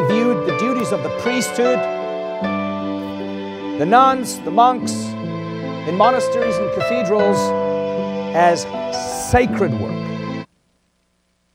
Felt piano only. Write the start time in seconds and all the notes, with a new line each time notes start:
0.08 D3
0.45 A4
0.85 C5
1.24 A4
1.62 F#4
2.02 A4
2.41 G2
2.80 D4
3.20 G4
3.60 D4
4.00 B3
4.41 D4
4.82 A2
5.22 E3
5.62 C4
6.41 E4
7.19 G2
7.59 D3
7.97 G3
8.35 D5
8.73 B3 E5
8.93 F#5
9.11 G5
9.49 A2
9.89 E3
10.27 C4